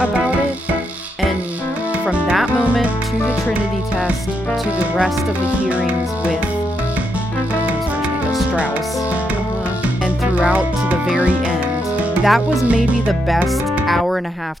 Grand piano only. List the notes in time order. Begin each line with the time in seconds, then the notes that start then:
Already playing: G#3 G#4 B4
0.15 E4 G#4 B4
0.33 E4 G#4 B4
0.69 E4 G#4 B4
1.22 E4 G#4 B4
1.58 E3 E4 E5
1.76 A3 A4 A5
2.12 G3 G4 G5
2.48 A3 A4 A5
2.84 E4 E5 E6
3.20 D4 D5 D6
3.37 E3 E4 E5
3.55 A3 A4 A5
3.91 E4 E5 E6
4.27 G3 G4 G5
4.45 D3 D4 D5
4.63 G3 G4 G5
4.98 F3 F4 F5
5.34 G3 G4 G5
5.70 E4 E5 E6
6.06 B3 B4 B5
6.24 E3 E4 E5
6.42 G#3 G#4 G#5
6.78 E4 E5 E6
7.14 A3 A4 A5
7.32 E3 E4 E5
7.50 A3 A4 A5
7.86 G3 G4 G5
8.21 A3 A4 A5
8.57 F4 F5 F6
8.93 C4 C5 C6
9.12 F3 F4 F5
9.30 A3 A4 A5
9.65 F4 F5 F6
10.01 D4 D5 D6
10.19 F3 F4 F5
10.37 D4 D5 D6
10.73 B3 B4 B5
11.09 D4 D5 D6
11.45 E4 E5 E6
11.81 B3 B4 B5
11.99 E3 E4 E5
12.17 G#3 G#4 G#5
12.52 E4 E5 E6
12.88 C4 C5 C6
13.05 E3 E4 E5
13.41 G3 G4 C5
13.58 G3 G4 C5
13.95 G3 G4 C5